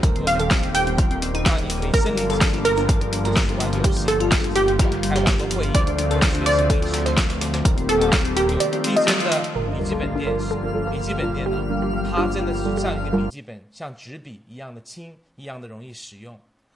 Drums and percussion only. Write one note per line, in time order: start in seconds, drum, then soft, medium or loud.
0.03 kick loud
0.03 closed hi-hat medium
0.16 closed hi-hat soft
0.27 closed hi-hat medium
0.27 open hi-hat loud
0.40 closed hi-hat soft
0.51 kick loud
0.51 snare loud
0.51 closed hi-hat medium
0.63 closed hi-hat soft
0.75 closed hi-hat medium
0.75 open hi-hat loud
0.87 closed hi-hat soft
0.98 kick loud
0.98 closed hi-hat medium
1.11 closed hi-hat soft
1.22 closed hi-hat medium
1.22 open hi-hat loud
1.35 closed hi-hat soft
1.46 kick loud
1.46 snare loud
1.46 closed hi-hat medium
1.58 closed hi-hat soft
1.70 closed hi-hat medium
1.70 open hi-hat loud
1.82 closed hi-hat soft
1.94 kick loud
1.94 closed hi-hat medium
2.06 closed hi-hat soft
2.17 closed hi-hat medium
2.17 open hi-hat loud
2.30 snare soft
2.30 closed hi-hat soft
2.41 kick loud
2.41 snare loud
2.41 closed hi-hat medium
2.54 closed hi-hat soft
2.65 closed hi-hat medium
2.65 open hi-hat loud
2.78 closed hi-hat soft
2.89 kick loud
2.89 closed hi-hat medium
3.01 closed hi-hat soft
3.13 closed hi-hat medium
3.13 open hi-hat loud
3.25 snare soft
3.25 closed hi-hat soft
3.36 kick loud
3.36 snare loud
3.36 closed hi-hat medium
3.49 snare soft
3.49 closed hi-hat soft
3.60 closed hi-hat medium
3.60 open hi-hat loud
3.73 snare soft
3.73 closed hi-hat soft
3.84 kick loud
3.84 closed hi-hat medium
3.97 closed hi-hat soft
4.08 closed hi-hat medium
4.08 open hi-hat loud
4.20 closed hi-hat soft
4.32 kick loud
4.32 snare loud
4.32 closed hi-hat medium
4.44 closed hi-hat soft
4.56 closed hi-hat medium
4.56 open hi-hat loud
4.68 closed hi-hat soft
4.79 kick loud
4.79 snare loud
4.79 closed hi-hat medium
4.92 snare soft
4.92 closed hi-hat soft
5.03 closed hi-hat medium
5.03 open hi-hat loud
5.16 snare loud
5.16 closed hi-hat medium
5.16 closed hi-hat soft
5.27 kick loud
5.27 snare loud
5.27 closed hi-hat medium
5.39 closed hi-hat medium
5.39 closed hi-hat soft
5.51 closed hi-hat medium
5.51 open hi-hat loud
5.63 closed hi-hat soft
5.75 kick loud
5.75 closed hi-hat medium
5.87 closed hi-hat soft
5.98 closed hi-hat medium
5.98 open hi-hat loud
6.11 snare soft
6.11 closed hi-hat soft
6.22 kick loud
6.22 snare loud
6.22 closed hi-hat medium
6.35 closed hi-hat soft
6.46 closed hi-hat medium
6.46 open hi-hat loud
6.59 closed hi-hat soft
6.70 kick loud
6.70 closed hi-hat medium
6.70 closed hi-hat loud
6.82 closed hi-hat soft
6.94 snare loud
6.94 closed hi-hat medium
6.94 open hi-hat loud
7.06 snare loud
7.06 closed hi-hat medium
7.06 closed hi-hat soft
7.17 kick loud
7.17 snare loud
7.17 closed hi-hat medium
7.30 snare loud
7.30 closed hi-hat medium
7.30 closed hi-hat soft
7.41 snare loud
7.41 closed hi-hat medium
7.41 open hi-hat loud
7.54 snare loud
7.54 closed hi-hat medium
7.54 closed hi-hat soft
7.65 kick loud
7.65 closed hi-hat medium
7.65 closed hi-hat loud
7.78 closed hi-hat soft
7.89 closed hi-hat medium
7.89 open hi-hat loud
8.01 closed hi-hat soft
8.13 kick loud
8.13 snare loud
8.13 closed hi-hat medium
8.25 closed hi-hat soft
8.37 closed hi-hat medium
8.37 open hi-hat loud
8.49 closed hi-hat soft
8.60 closed hi-hat medium
8.60 closed hi-hat loud
8.73 closed hi-hat soft
8.84 closed hi-hat medium
8.84 open hi-hat loud
8.97 closed hi-hat soft
9.08 snare loud
9.08 closed hi-hat medium
9.20 closed hi-hat soft
9.32 closed hi-hat medium
9.32 open hi-hat loud
9.44 closed hi-hat soft